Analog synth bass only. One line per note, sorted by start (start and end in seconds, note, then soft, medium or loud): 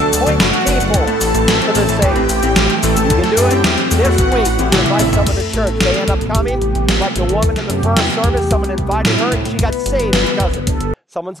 0.00 0.12 D2 medium
0.13 0.25 D2 medium
0.27 0.39 D2 medium
0.40 0.52 F#1 loud
0.67 0.79 F#1 loud
0.81 0.93 F#1 medium
0.94 1.06 A1 loud
1.21 1.33 A1 loud
1.35 1.47 A1 medium
1.48 1.60 A1 medium
1.75 1.87 A1 loud
1.89 2.01 A1 medium
2.02 2.14 G1 loud
2.16 2.28 A1 medium
2.29 2.41 A1 medium
2.43 2.55 A1 medium
2.56 2.68 A1 loud
2.83 2.95 A1 loud
2.97 3.09 A1 medium
3.10 3.22 E2 loud
3.37 3.49 F#2 medium
3.51 3.63 F#2 medium
3.65 3.76 E2 loud
3.91 4.03 E2 loud
4.05 4.17 E2 medium
4.19 4.31 A1 loud
4.32 4.44 A1 medium
4.45 4.58 A1 medium
4.59 4.71 A1 medium
4.72 4.84 A1 loud
4.99 5.12 A1 medium
5.13 5.25 A1 medium
5.27 5.39 A1 loud
5.54 5.66 A1 medium
5.67 5.79 A1 medium
5.81 5.93 A1 medium
6.08 6.20 A1 medium
6.21 6.33 A1 medium
6.35 6.47 G1 loud
6.48 6.60 A1 medium
6.62 6.74 A1 medium
6.75 6.87 A1 medium
6.89 7.01 A1 loud
7.16 7.28 A1 medium
7.29 7.41 A1 medium
7.43 7.55 E2 loud
7.70 7.82 F#2 medium
7.83 7.95 F#2 medium
7.97 8.09 E2 loud
8.24 8.36 E2 loud
8.37 8.49 E2 medium
8.51 8.63 C2 loud
8.65 8.77 C2 medium
8.78 8.90 C2 medium
8.91 9.03 C2 medium
9.05 9.17 A2 loud
9.32 9.44 A2 medium
9.45 9.57 A2 medium
9.59 9.71 G1 loud
9.86 9.98 G1 medium
10.00 10.12 G1 medium
10.13 10.25 G1 loud
10.40 10.52 G1 loud
10.54 10.66 G1 medium
10.67 10.79 D1 loud
10.81 10.93 G1 medium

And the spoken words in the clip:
points people to the Savior. You can do it this week, if you invite someone to church, they end up coming, like the woman in the first service, someone invited her and she got saved because of it. Someone's